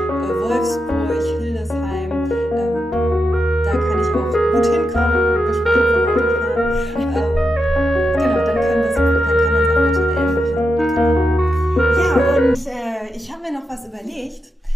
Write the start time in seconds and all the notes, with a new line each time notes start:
Already playing: D#2 G#4
0.09 C#4 F#4
0.30 A#4
0.49 A#3 E4
0.70 D#4
0.89 D#2 C#4
1.10 A#4
1.70 C#4
1.91 F#4
2.11 C#4
2.31 A#4
2.51 A#3
2.72 D#4
2.92 D#2 A#3 F#4
3.12 F#4
3.33 A#4
3.72 B3 G#4
3.94 F#4
4.14 B3 F#4
4.33 G#4 A#4
4.54 A#3
4.94 D#2 A#3 A#4
5.15 F#4
5.36 G#4
5.65 A#4
5.75 B3
5.95 F#4
6.07 G#4
6.16 B3 A#4
6.35 A#4
6.47 B4
6.56 A#3 A#4
6.95 D#2 C#4
7.16 A#4
7.36 D#5
7.57 C#5
7.76 C#4
7.95 F#4
8.15 C#4 D#5
8.36 A#4
8.56 A#3 C#5
8.96 D#2 C#4 A#4
9.16 A#4
9.76 C#4
9.96 F#4
10.17 C#4
10.37 A#4
10.57 A#3
10.78 D#4
10.96 D#2 A#3
11.16 F#4
11.38 F#4
11.76 B3 A#4
11.96 F#4
12.15 B3 C#5
12.36 A#4 B4